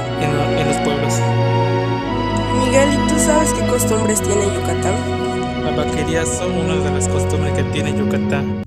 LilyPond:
<<
  \new Staff \with { instrumentName = "Violin section" } { \time 4/4 \key fis \mixolydian \tempo 4 = 54 fis''4 ais''4 b''4. e''8 | fis''2. r4 | }
  \new Staff \with { instrumentName = "Violin section" } { \time 4/4 \key fis \mixolydian <ais' cis''>4 <ais' cis''>4 <b' e''>2 | <b' dis''>2 <ais' cis''>2 | }
  \new Staff \with { instrumentName = "Viola section" } { \time 4/4 \key fis \mixolydian <cis' fis'>4 <cis' fis'>4 <b e'>2 | <b fis'>2 <fis fis'>2 | }
  \new Staff \with { instrumentName = "Cello section" } { \clef bass \time 4/4 \key fis \mixolydian ais,2 gis,2 | fis,4 dis,4 fis,4 gis,4 | }
  \new Staff \with { instrumentName = "Double bass section" } { \clef bass \time 4/4 \key fis \mixolydian ais,,2 gis,,2 | fis,,2 fis,,2 | }
>>